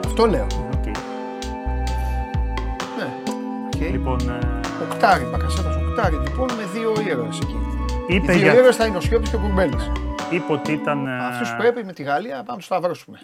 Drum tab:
HH |x-x-x-x-x---x-x-|x-x-x-x-x---x-x-|x-x-x-x-x---x-x-|
CP |----x-------x---|----x-------x---|----x-------x---|
SD |-----------r----|-----------r----|---r-------r----|
BD |o--o------o-----|o--o------o-----|o--o---o--o-----|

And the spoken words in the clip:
Αυτό λέω. Ναι, οκ. Ναι. Οκ. Λοιπόν, ε, Οκτάρι, μπακασέτας οκτάρι λοιπόν με δύο ήρωες εκεί. Οι είπε, δύο για... ήρωες θα είναι ο Σιώπης και ο Κουρμπέλης. ναι. Είπε ότι ήταν ε, Αυτού πρέπει με τη Γαλλία να πάμε να τους σταυρώσουμε.